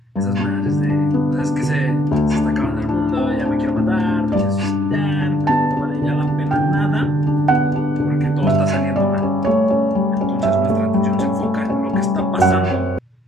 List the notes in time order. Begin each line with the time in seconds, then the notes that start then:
0.16 G2
0.40 D4
0.66 D3
0.90 D4
1.14 B3
1.39 D4
1.63 D3
1.87 D4
2.11 D2
2.35 D4
2.62 A2
2.89 D4
3.17 C4
3.45 D4
3.76 A2
4.07 D4
4.32 G2 D5
4.63 D4
4.91 D3
5.21 D4
5.47 B3 A5
5.77 D4
6.02 D3
6.27 D4
6.51 D3 G5
6.78 D4
7.03 D3
7.27 D4
7.48 B3 F#5
7.76 D4
8.00 D3
8.24 D4
8.42 G2
8.47 E5
8.73 C#4
8.96 G3 D5
9.22 C#4
9.45 A3 C#5
9.70 C#4
9.95 G3
10.21 C#4
10.43 G2 E5
10.70 A3
10.94 G3
11.19 C#4
11.43 A3
11.70 C#4
11.93 G3
12.18 C#4
12.38 F#2 F#5
12.70 C4